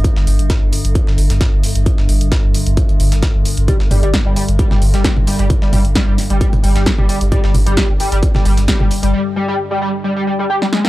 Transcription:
<<
  \new Staff \with { instrumentName = "Analog synth lead" } { \clef bass \time 4/4 \key c \minor \tempo 4 = 132 r1 | r1 | g16 r16 g16 g16 r16 g16 g16 r16 g16 g16 r16 g16 g16 r16 g16 g16 | r16 g16 g16 r16 g16 g16 r16 g16 g16 r16 g16 g16 r16 g16 g16 r16 |
g16 g16 r16 g16 g16 r16 g16 g16 r16 g16 g16 r16 g16 g16 r16 g16 | g16 r16 g16 g16 r16 g16 g16 r16 g16 g16 g16 g16 g'16 g16 aes16 bes16 | }
  \new Staff \with { instrumentName = "Synth drone" } { \clef bass \time 4/4 \key c \minor <g, d>1~ | <g, d>1~ | <g, d>1~ | <g, d>1~ |
<g, d>1 | r1 | }
  \new Staff \with { instrumentName = "Sub bass" } { \clef bass \time 4/4 \key c \minor r16 g,,16 g,,16 g,,16 r16 g,,16 r16 g,,16 r16 g,,16 g,,16 g,,16 r16 g,,16 r16 g,,16 | r16 g,,16 g,,16 g,,16 r16 g,,16 r16 g,,16 r16 g,,16 g,,16 g,,16 r16 g,,16 r16 g,,16 | r16 g,,16 g,,16 g,,16 r16 g,,16 r16 g,,16 r16 g,,16 g,,16 g,,16 r16 g,,16 r16 g,,16 | r16 g,,16 g,,16 g,,16 r16 g,,16 r16 g,,16 r16 g,,16 g,,16 g,,16 r16 g,,16 r16 g,,16 |
r16 g,,16 g,,16 g,,16 r16 g,,16 r16 g,,16 r16 g,,16 g,,16 g,,16 r16 g,,16 r16 g,,16 | r1 | }
  \new DrumStaff \with { instrumentName = "Drums" } \drummode { \time 4/4 <hh bd>16 sn16 <hh hho>16 hh16 <hh bd sn>8 <hh hho>16 hh16 <hh bd>16 sn16 <hh hho>16 <hh sn>16 <hh bd sn>8 hho16 hh16 | <hh bd>16 sn16 <hh hho>16 hh16 <hh bd sn>8 <hh hho>16 hh16 <hh bd>16 hh16 <hh hho>16 <hh sn>16 <hh bd sn>8 <hh hho>16 hh16 | <hh bd toml>16 sn16 <hh hho toml>16 hh16 <hh bd sn>8 <hh hho>16 hh16 <hh bd>16 <sn toml>16 <hh hho>16 <hh sn>16 <hh bd sn>16 toml16 hho16 hh16 | <hh bd toml>16 sn16 <hh hho toml>16 hh16 <hh bd sn>8 <hh hho sn>16 hh16 <hh bd>16 <hh toml>16 <hh hho>16 <hh sn>16 <hh bd sn>16 toml16 <hh hho>16 hh16 |
<hh bd toml>16 sn16 <hh hho toml>16 hh16 <hh bd sn>8 <hh hho>16 hh16 <hh bd>16 <sn toml>16 <hh hho>16 <hh sn>16 <hh bd sn>16 toml16 hho16 hh16 | r4 r4 r4 r16 sn16 sn16 sn16 | }
>>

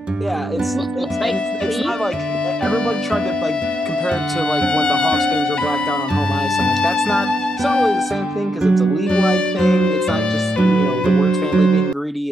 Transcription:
<<
  \new Staff \with { instrumentName = "Violin" } { \time 4/4 \key g \major \tempo 4 = 60 r4 e''8 d''8 e''8 d''8 e''4 | fis''4. b''8 a''4. g''8 | r4 d''8 c''8 d''8 b'8 c''4 | }
  \new Staff \with { instrumentName = "Nylon-string guitar" } { \time 4/4 \key g \major g,8 <b d'>8 <b d'>8 <b d'>8 d8 <b d'>8 <b d'>8 <b d'>8 | d8 <c' d'>8 <c' d'>8 <c' d'>8 g,8 <b d'>8 <b d'>8 <b d'>8 | d8 <fis d'>8 <fis d'>8 <fis d'>8 a,8 <fis d'>8 <fis d'>8 <fis d'>8 | }
>>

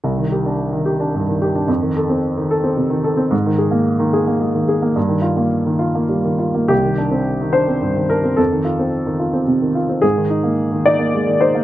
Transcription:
<<
  \new Staff \with { instrumentName = "Grand piano" } { \time 3/4 \key c \minor \tempo 4 = 109 r2. | r2. | r2. | r2. |
g'4. c''4 bes'8 | a'2~ a'8 r8 | aes'4. d''4 c''8 | }
  \new Staff \with { instrumentName = "Grand piano" } { \time 3/4 \key c \minor c,16 ees16 g'16 d'8 ees16 g'16 d'16 g,16 ees16 g'16 d'16 | f,16 ees16 a'16 c'8 ees16 a'16 c'16 c16 ees16 a'16 c'16 | aes,16 ees16 aes'16 bes8 ees16 aes'16 bes16 aes16 ees16 aes'16 bes16 | g,16 ees16 f'16 bes8 ees16 f'16 bes16 g16 ees16 f'16 bes16 |
c,16 ees16 d'16 c'8 ees16 d'16 c'16 g,16 ees16 d'16 c'16 | f,16 ees16 f'16 c'8 ees16 f'16 c'16 c16 ees16 f'16 c'16 | aes,16 ees16 ees'16 bes8 ees16 ees'16 bes16 aes16 ees16 ees'16 bes16 | }
>>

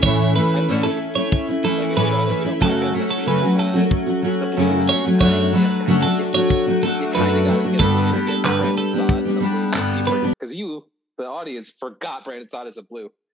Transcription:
<<
  \new Staff \with { instrumentName = "Clean electric guitar" } { \time 4/4 \key a \major \tempo 4 = 93 cis''8 b'8 r16 a'16 r16 cis''8 r16 a'16 r16 b'8. r16 | a'8 r16 a'16 b'8 a'16 r4. r16 cis''16 r16 | cis''8 b'8 r16 a'16 r16 cis''8 r16 a'16 r16 b'8. r16 | a'8 r16 a'16 b'8 a'16 r4. r16 b'16 r16 | }
  \new Staff \with { instrumentName = "Steel-string acoustic guitar" } { \time 4/4 \key a \major <a, e a cis' e'>8 <e a cis' e'>8 <a, e a cis' e'>16 <a cis' e'>8 <a cis' e'>8 <a cis' e'>16 <e a cis' e'>8 <a, e a cis' e'>8 <e a cis' e'>16 <a cis' e'>16 | <fis, cis fis a cis' fis'>8 <fis a cis' fis'>8 <fis, cis fis a cis' fis'>16 <fis a cis' fis'>8 <fis a cis' fis'>8 <fis a cis' fis'>16 <fis a cis' fis'>8 <fis, cis fis a cis' fis'>8 <fis a cis' fis'>16 <fis a cis' fis'>16 | <fis, fis a d' fis'>8 <fis a d' fis'>8 <fis, cis fis a d' fis'>16 <fis a d' fis'>8 <fis a d' fis'>8 <fis a d' fis'>16 <fis a d' fis'>8 <fis, fis a d' fis'>8 <fis a d' fis'>16 <fis a d' fis'>16 | <g, d g b d' g'>8 <g b d' g'>8 <g, d g b d' g'>16 <g b d' g'>8 <g b d' g'>8 <g b d' g'>16 <g b d' g'>8 <g, d g b d' g'>8 <g b d' g'>16 <g b d' g'>16 | }
  \new DrumStaff \with { instrumentName = "Drums" } \drummode { \time 4/4 bd4 r4 bd4 r4 | bd4 r4 bd4 r4 | bd4 r4 bd4 r4 | bd4 hc4 bd4 hc4 | }
>>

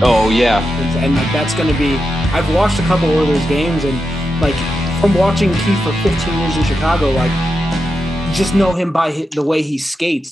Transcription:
<<
  \new Staff \with { instrumentName = "String machine" } { \time 4/4 \key e \minor \tempo 4 = 55 <e b fis'>1~ | <e b fis'>1 | }
  \new Staff \with { instrumentName = "Distorted electric guitar" } { \clef bass \time 4/4 \key e \minor e,4 a,8 e,8 g,8 e,4. | e,4 a,8 e,8 g,8 e,4. | }
  \new Staff \with { instrumentName = "Distorted electric guitar" } { \clef bass \time 4/4 \key e \minor e,4 a,8 e,8 g,8 e,4. | e,4 a,8 e,8 g,8 e,4. | }
  \new Staff \with { instrumentName = "Distorted electric guitar" } { \clef bass \time 4/4 \key e \minor e,4 a,8 e,8 g,8 e,4. | e,4 a,8 e,8 g,8 e,4. | }
  \new Staff \with { instrumentName = "Fingered electric bass" } { \clef bass \time 4/4 \key e \minor e,,4 a,,8 e,,8 g,,8 e,,4. | e,,4 a,,8 e,,8 g,,8 e,,4. | }
  \new DrumStaff \with { instrumentName = "Drums" } \drummode { \time 4/4 <cymc bd>8 hho8 <hho sn>8 <hho bd>8 <hho bd>8 hho8 <hho sn>8 hho8 | <hho bd>16 sn16 hho8 <hho sn>8 <hho bd>8 <hho bd>8 hho8 <hho sn>8 hho8 | }
>>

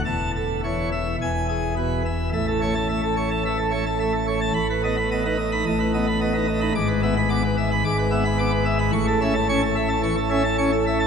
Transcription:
<<
  \new Staff \with { instrumentName = "Pipe organ" } { \time 4/4 \key a \major \tempo 4 = 109 a''8 a'8 cis''8 e''8 gis''8 gis'8 b'8 e''8 | e''16 a'16 cis''16 a''16 e''16 a'16 cis''16 a''16 e''16 a'16 cis''16 a''16 e''16 a'16 cis''16 a''16 | b''16 b'16 dis''16 b''16 dis''16 b'16 dis''16 b''16 dis''16 b'16 dis''16 b''16 dis''16 b'16 dis''16 b''16 | d'''16 b'16 e''16 b''16 d'''16 b'16 e''16 b''16 d'''16 b'16 e''16 b''16 d'''16 b'16 e''16 b''16 |
cis'''16 a'16 e''16 a''16 cis'''16 a'16 e''16 a''16 cis'''16 a'16 e''16 a''16 cis'''16 a'16 e''16 a''16 | }
  \new Staff \with { instrumentName = "Pipe organ" } { \clef bass \time 4/4 \key a \major << { e,4 e8 r8 e,4 b,8 r8 | a,8 a16 r16 a16 r8. e16 r16 a16 r16 a16 r8. | a,8 b16 r16 b16 dis'16 r16 dis'16 a,8 b16 r16 b16 dis'16 r16 dis'16 | gis,8 b16 r16 b16 r8. gis,8 b16 r16 b16 r8. |
a,8 cis'16 r16 cis'16 r8. e16 r16 cis'16 r16 cis'16 r8. | } \\ { e,,2 e,,2 | a,,1 | a,,2 a,,2 | gis,,2 gis,,2 |
a,,1 | } >> }
>>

